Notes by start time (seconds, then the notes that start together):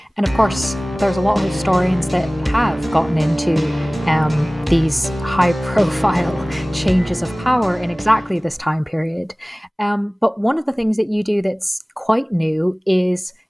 0.26 C2 C3, kick, closed hi-hat
0.62 C2 G3, closed hi-hat
0.99 C2 C4, closed hi-hat
1.35 C2 D#3, snare, closed hi-hat
1.73 C2 G3, closed hi-hat
2.10 D#3, closed hi-hat
2.46 D2 D3, kick, closed hi-hat
2.82 D2 A#3, closed hi-hat
3.19 D2 D4, closed hi-hat
3.56 D2 D3, snare, closed hi-hat
3.93 A#1 A#3, closed hi-hat
4.30 D3, closed hi-hat
4.66 C2 C3, kick, closed hi-hat
5.02 C2 G3, closed hi-hat
5.40 C2 C4, closed hi-hat
5.77 C2 D#3, snare, closed hi-hat
6.14 C2 G3, closed hi-hat
6.50 D#3, closed hi-hat
6.88 A#1 A#2, kick, closed hi-hat
7.25 A#1 A3, closed hi-hat
7.62 A#1 D4, closed hi-hat
7.99 A#1 D3, kick, snare, closed hi-hat
8.34 A#1 A3, closed hi-hat
8.72 D3, closed hi-hat